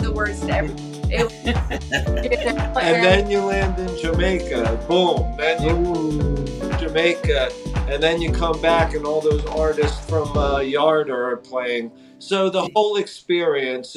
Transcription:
Already playing: D3 A4 E5 F#5
0.00 D2 F#3 C#4 D4 E4 A4, kick, closed hi-hat, shaker
0.16 closed hi-hat, shaker
0.26 closed hi-hat, open hi-hat, ride
0.41 F#3 C#4 D4 E4 A4, shaker
0.51 kick, snare, clap, closed hi-hat, shaker
0.67 closed hi-hat, shaker
0.78 open hi-hat, ride
0.93 snare, closed hi-hat, shaker
1.03 kick, closed hi-hat, shaker
1.19 closed hi-hat, shaker
1.29 closed hi-hat, open hi-hat, ride
1.45 D2, shaker
1.55 kick, snare, clap, closed hi-hat, shaker
1.71 snare, closed hi-hat, shaker
1.81 closed hi-hat, open hi-hat, ride
1.96 D2, closed hi-hat, shaker
2.06 A#1 A#3 C4 D4 F4 A4 D5, kick, closed hi-hat, shaker
2.22 snare, closed hi-hat, shaker
2.33 C6, closed hi-hat, open hi-hat, ride
2.47 A#3 C4 D4 F4 A4 E5, snare, shaker
2.58 kick, snare, clap, closed hi-hat, shaker
2.74 closed hi-hat, shaker
2.83 F5, closed hi-hat, open hi-hat, ride
3.00 snare, closed hi-hat, shaker
3.10 kick, closed hi-hat, shaker
3.26 snare, closed hi-hat, shaker
3.35 F5, snare, closed hi-hat, open hi-hat, ride
3.52 A#1, closed hi-hat, open hi-hat, shaker
3.62 kick, snare, clap, closed hi-hat, shaker
3.78 closed hi-hat, shaker
3.87 A#4, closed hi-hat, open hi-hat, ride
4.04 A#1, closed hi-hat, shaker
4.13 A#1 A#3 C4 D4 F4 A4 C5, kick, closed hi-hat, shaker
4.28 closed hi-hat, shaker
4.40 closed hi-hat, open hi-hat, ride
4.54 A#3 C4 D4 F4 A4 D5, shaker
4.65 kick, snare, clap, closed hi-hat, shaker
4.81 closed hi-hat, shaker
4.90 F5, open hi-hat, ride
5.07 snare, closed hi-hat, shaker
5.16 kick, closed hi-hat, shaker
5.33 closed hi-hat, shaker
5.42 F5, closed hi-hat, open hi-hat, ride
5.58 A#1, shaker
5.68 kick, snare, clap, closed hi-hat, shaker
5.85 snare, closed hi-hat, shaker
5.93 G3 A4, closed hi-hat, open hi-hat, ride
6.05 D4
6.11 G1, snare, closed hi-hat, shaker
6.19 G1 G3 B3 D4 F#4 A4 B4, kick, closed hi-hat, shaker
6.32 B5
6.36 snare, closed hi-hat, shaker
6.41 A5
6.46 closed hi-hat, open hi-hat, ride
6.61 G3 B3 D4 F#4 A4 C#5, snare, shaker
6.72 kick, snare, clap, closed hi-hat, shaker
6.88 closed hi-hat, shaker
6.97 C#5, closed hi-hat, open hi-hat, ride
7.14 snare, closed hi-hat, shaker
7.22 B4, kick, closed hi-hat, shaker
7.40 snare, closed hi-hat, shaker
7.50 snare, closed hi-hat, open hi-hat, ride
7.66 G1, closed hi-hat, open hi-hat, shaker
7.75 kick, snare, clap, closed hi-hat, shaker
7.92 closed hi-hat, shaker
8.02 closed hi-hat, open hi-hat, ride
8.17 G1, closed hi-hat, shaker
8.27 G1 G3 B3 D4 F#4 A4, kick, closed hi-hat, shaker
8.43 closed hi-hat, shaker
8.53 closed hi-hat, open hi-hat, ride
8.69 G3 B3 D4 F#4 A4, shaker
8.79 kick, snare, clap, closed hi-hat, shaker
8.95 closed hi-hat, shaker
9.05 open hi-hat, ride
9.21 snare, closed hi-hat, shaker
9.31 kick, snare, closed hi-hat, shaker
9.39 snare, closed hi-hat
9.47 snare, closed hi-hat, shaker
9.52 snare, closed hi-hat
9.57 B1, closed hi-hat, open hi-hat, ride
9.73 shaker
9.82 kick, snare, clap, closed hi-hat, shaker
9.98 snare, closed hi-hat, shaker
10.09 G2, closed hi-hat, open hi-hat, ride
10.24 D1, closed hi-hat, shaker
10.34 C2 G3 C4 D4 E4 G4 B4, kick, crash
10.44 G4
10.52 D5
10.58 E5

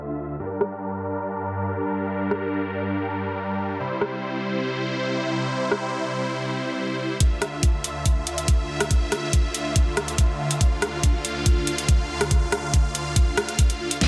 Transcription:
Already playing: D2 D3 F4 E5
0.40 G2 G3 D4 A#4
0.61 cross-stick
2.31 cross-stick
3.80 C3 E4 C5
4.01 cross-stick
5.71 cross-stick
7.20 D2 D3 F4 E5, kick, closed hi-hat
7.42 cross-stick, closed hi-hat
7.63 kick, closed hi-hat
7.84 closed hi-hat
8.06 kick, closed hi-hat
8.27 closed hi-hat
8.38 closed hi-hat
8.48 kick, closed hi-hat
8.80 cross-stick, closed hi-hat
8.91 kick, closed hi-hat
9.12 cross-stick, closed hi-hat
9.33 kick, closed hi-hat
9.54 closed hi-hat
9.76 kick, closed hi-hat
9.97 cross-stick, closed hi-hat
10.08 closed hi-hat
10.18 kick, closed hi-hat
10.51 closed hi-hat
10.61 F5, kick, closed hi-hat
10.82 cross-stick, closed hi-hat
11.03 kick, closed hi-hat
11.25 closed hi-hat
11.46 kick, closed hi-hat
11.67 closed hi-hat
11.78 closed hi-hat
11.89 kick, closed hi-hat
12.21 cross-stick, closed hi-hat
12.31 kick, closed hi-hat
12.52 cross-stick, closed hi-hat
12.74 kick, closed hi-hat
12.95 closed hi-hat
13.16 kick, closed hi-hat
13.37 cross-stick, closed hi-hat
13.49 closed hi-hat
13.59 kick, closed hi-hat
13.70 closed hi-hat
13.91 closed hi-hat
14.01 kick, snare, closed hi-hat

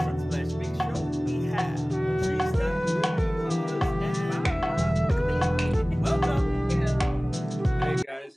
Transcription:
Already playing: E2 B2 D3 A3 B3 F#4 A4
0.00 E3 D4
0.30 E3, shaker
0.49 shaker
0.62 B3, shaker
0.80 low woodblock
0.94 E3, frame drum, shaker
1.13 shaker
1.26 B2, shaker
1.58 E3, low woodblock, shaker
1.75 B2, shaker
1.90 A3 F#4 G4, shaker
2.07 E3
2.22 F#3, frame drum, shaker
2.40 low woodblock, shaker
2.53 D3 E3 G3 A3 E4 A#4, kick, shaker
2.65 B4
2.86 E3, shaker
3.04 finger snap, low woodblock, shaker
3.18 B3 A4, kick, shaker
3.50 E3 G4, shaker
3.68 shaker
3.81 B2, kick, low woodblock, shaker
4.14 B3, shaker
4.31 E3, shaker
4.45 E1 E3 F#5, finger snap, kick, shaker
4.50 E5
4.63 low woodblock
4.77 E1 E3, shaker
4.96 shaker
5.09 E1 B3 D4 B4, kick, shaker
5.41 E3, low woodblock, shaker
5.59 finger snap, shaker
5.73 B2 A4, kick, shaker
6.05 B1 B3 G4, shaker
6.22 E3, low woodblock, shaker
6.37 E3, kick, shaker
6.69 E3, shaker
6.87 shaker
7.01 B3, finger snap, kick, low woodblock, shaker
7.33 E3, shaker
7.51 shaker
7.58 G4
7.65 B2 C#3 F#3 E4 F#4, kick, shaker
7.82 low woodblock
7.96 B3, shaker

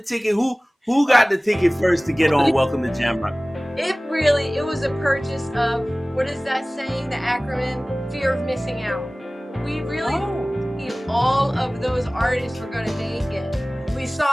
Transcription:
1.51 F1 F3 A3 C4 E4 G4
1.87 A3 C4 E4
2.06 A1
2.19 G1 F3 A3 C4 E4 G4
2.52 F1 A3 C4 E4 C5
2.87 C2 F3 A3 C4 E4 D5
3.20 F1 A3 C4 E4 E5
3.54 F3 A3 C4 E4 C5
3.87 A3 C4 E4 C5
4.19 F1 F3 A3 C4 E4 G4 A4
4.53 A3 C4 E4
4.73 A1 G4
4.85 G1 F3 A3 C4 E4 G4
5.21 F1 A3 C4 E4 G4
5.53 C2 F3 A3 C4 E4 A4
5.87 F1 A3 C4 E4
6.20 F3 A3 C4 E4
6.54 A3 C4 E4
6.87 A#1 A#2 G3 C4 D4 F4 G4
7.20 G3 D4 F4
7.40 D2
7.53 C2 A#2 G3 C4 D4 F4 A4
7.87 A#1 G3 D4 F4 C5
8.20 F2 A#2 G3 D4 F4 D5
8.53 A#1 G3 D4 F4 E5
8.86 A#2 G3 D4 F4 C5
9.20 G3 D4 F4
9.25 C5
9.49 A#4
9.53 A#1 A#2 G3 C4 D4 F4 G4 A4
9.87 G3 D4 F4
10.08 D2 G4
10.19 C2 A#2 G3 C4 C#4 D4 F4 G4
10.27 D4
10.52 A#1 G3 D4 F4
10.58 G4
10.86 A#2 G3 D4 F4, snare
10.90 A4
11.07 F2
11.19 A#1 G3 D4 F4, high tom
11.39 C2, high tom
11.53 A#1 A#2 G3 D4 F4, mid tom
11.87 G1 G3 D4 F4, floor tom
12.06 floor tom
12.19 F1 F3 A3 C4 E4 G4 C5, kick, closed hi-hat
12.39 closed hi-hat
12.53 A3 C4 E4 C5, closed hi-hat
12.74 A1
12.86 G1 F3 A3 C4 E4 G4 D5, snare, closed hi-hat
13.20 F1 A3 C4 E4, kick, closed hi-hat
13.53 C2 F3 A3 C4 E4 C5, kick, closed hi-hat
13.86 F1 A3 C4 E4 E5, kick, closed hi-hat

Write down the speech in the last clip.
ticket. Who who got the ticket first to get on Welcome to Jamrock? It really it was a purchase of what is that saying? The acronym fear of missing out. We really Oh. believe all of those artists were going to make it. We saw